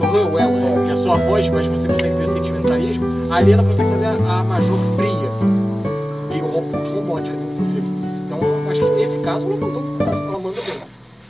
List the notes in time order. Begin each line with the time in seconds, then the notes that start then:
Already playing: G2 F#4
0.03 G4 G5
0.39 B3 F#5
0.76 G4
1.14 E2 E5
1.52 G4
1.89 F#4 C#5
2.27 G4
2.64 B3 B4
3.02 G4
3.40 G2 G4
3.78 E3 B3 A4
4.19 A2
4.58 F#3 D4 B4
4.98 A2 C#5
5.41 G3 E4
5.85 D3 C#5
6.30 F#4
6.73 E4 D5
7.17 F#4
7.58 F#3
8.03 F#4
8.41 D3 A4
8.82 B4
9.23 D4
9.61 C#5
10.00 D5
10.07 E5
10.12 D5